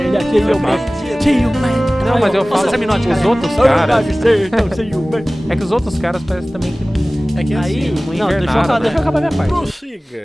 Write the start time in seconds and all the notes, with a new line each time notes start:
Already playing: C4
0.04 B1 E3 A3 D4 E4
0.19 D4, closed hi-hat
0.38 muted fretless electric bass stroke, kick, closed hi-hat
0.54 C2, closed hi-hat
0.70 E4, closed hi-hat
0.87 E3 A3 D4 A4, kick, closed hi-hat
1.03 D4, closed hi-hat
1.20 G2, snare, closed hi-hat
1.39 A1, kick
1.54 E3 A3 C4 D4 G4, snare, open hi-hat
1.73 closed hi-hat
1.87 G#1, kick, closed hi-hat
2.06 closed hi-hat
2.22 G#3, closed hi-hat
2.41 F3 A#3 D#4 G4, closed hi-hat
2.56 snare, closed hi-hat
2.75 muted fretless electric bass stroke, snare, closed hi-hat
2.89 G#1 A#3, closed hi-hat
3.08 G#1 F3 A#3 D#4 G4
3.24 closed hi-hat
3.41 D4, muted fretless electric bass stroke
3.58 G#2, kick, closed hi-hat
3.76 D#4, closed hi-hat
3.91 C2 F3 A#3 D#4 G4, snare, closed hi-hat
4.10 muted fretless electric bass stroke, kick, snare, closed hi-hat
4.25 G#2, open hi-hat
4.44 closed hi-hat
4.58 D#2 F3 A#3 D#4 G4, kick, closed hi-hat
4.92 D#3, closed hi-hat
5.12 closed hi-hat
5.26 D#2, snare, closed hi-hat
5.43 D2 F3 A#3 D#4 G4
5.61 closed hi-hat
5.79 muted fretless electric bass stroke, kick, closed hi-hat
5.93 D#2, closed hi-hat
6.13 snare, closed hi-hat
6.28 F3 A#3 D#4 G4, kick, closed hi-hat
6.47 closed hi-hat
6.61 A#1, snare, closed hi-hat
6.79 A1
6.95 D2 E3 A3 D4 F#4, kick, snare, open hi-hat
7.14 closed hi-hat
7.29 closed hi-hat
7.47 closed hi-hat
7.62 closed hi-hat
7.80 E3 A3 D4 E4, snare, closed hi-hat
7.96 snare, closed hi-hat
8.15 muted fretless electric bass stroke, snare, closed hi-hat
8.30 D2, closed hi-hat
8.48 D2 E3 A3 D4 F#4
8.64 closed hi-hat
8.83 muted fretless electric bass stroke, snare
8.96 D3 F#5, kick, closed hi-hat
9.16 closed hi-hat
9.30 F#2 E3 A3 D4 G#4 E5, snare, closed hi-hat
9.49 D5, muted fretless electric bass stroke, kick, closed hi-hat
9.64 D2, open hi-hat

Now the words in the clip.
Ele é Eu ciumento. né? Ciumento. Não, mas eu falo, os outros Ah, caras- de ser tão ciumento. É que os outros caras parecem também que não. É que é Aí, assim, não não, deixa eu, invernaram, acabar, né? deixa eu acabar minha parte. prossiga.